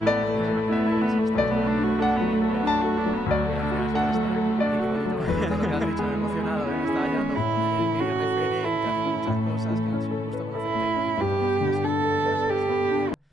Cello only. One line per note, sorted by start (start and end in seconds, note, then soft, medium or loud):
0.00 3.28 A3 medium
3.30 5.25 A3 medium
5.30 6.63 G#3 medium
6.67 7.36 C#4 medium
7.35 8.01 E4 medium
7.99 8.66 F#4 medium
8.64 9.29 E4 medium
9.27 10.23 A3 medium
10.56 11.22 E4 medium
11.20 11.86 G4 medium
11.84 12.51 A4 medium
12.50 13.14 G4 medium